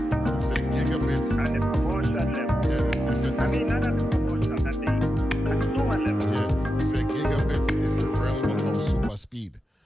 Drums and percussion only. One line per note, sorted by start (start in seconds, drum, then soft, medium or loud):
0.12 mid tom medium
0.12 tabla na medium
0.12 shaker soft
0.26 tabla tin medium
0.26 shaker medium
0.41 kick medium
0.41 tabla na soft
0.41 shaker soft
0.56 finger snap medium
0.56 shaker soft
0.71 tabla tin medium
0.71 shaker soft
0.87 shaker medium
1.02 shaker soft
1.16 shaker soft
1.32 shaker soft
1.45 tabla tin medium
1.45 tabla ge loud
1.45 shaker medium
1.61 tabla na medium
1.61 shaker soft
1.74 kick loud
1.74 shaker soft
1.91 shaker soft
2.04 mid tom medium
2.04 shaker medium
2.21 shaker soft
2.35 shaker soft
2.49 mid tom medium
2.49 tabla na medium
2.49 tabla ge medium
2.49 shaker soft
2.63 kick loud
2.63 tabla tin medium
2.63 tabla ge medium
2.63 shaker medium
2.79 kick loud
2.79 tabla na soft
2.79 shaker soft
2.93 finger snap medium
2.93 shaker soft
3.10 shaker soft
3.24 shaker medium
3.38 tabla na medium
3.38 tabla tin soft
3.38 shaker soft
3.54 shaker soft
3.68 tabla tin medium
3.68 shaker soft
3.83 shaker medium
3.98 tabla tin medium
3.98 shaker soft
4.12 kick loud
4.12 shaker soft
4.29 shaker soft
4.42 mid tom medium
4.42 shaker medium
4.57 kick loud
4.57 shaker soft
4.73 shaker soft
4.87 mid tom medium
4.87 tabla na medium
4.87 shaker soft
5.01 tabla tin medium
5.01 shaker medium
5.17 kick medium
5.17 tabla na soft
5.17 shaker soft
5.31 finger snap medium
5.31 shaker soft
5.46 tabla tin medium
5.46 shaker soft
5.62 shaker medium
5.78 shaker soft
5.92 shaker soft
6.07 shaker soft
6.20 tabla tin medium
6.20 tabla ge loud
6.20 shaker medium
6.35 tabla na medium
6.35 shaker soft
6.49 kick loud
6.49 shaker soft
6.66 shaker soft
6.79 mid tom medium
6.79 shaker medium
6.96 shaker soft
7.10 shaker soft
7.25 mid tom soft
7.25 tabla na medium
7.25 tabla ge medium
7.25 shaker soft
7.39 kick loud
7.39 tabla tin medium
7.39 tabla ge medium
7.39 shaker medium
7.54 kick loud
7.54 tabla na soft
7.54 shaker soft
7.69 finger snap medium
7.69 shaker soft
7.86 shaker soft
7.99 shaker medium
8.13 tabla na soft
8.13 tabla tin soft
8.13 shaker soft
8.29 shaker soft
8.43 tabla tin medium
8.43 shaker soft
8.58 shaker medium
8.73 tabla tin medium
8.73 shaker soft
8.87 kick loud
8.87 shaker soft
9.04 shaker soft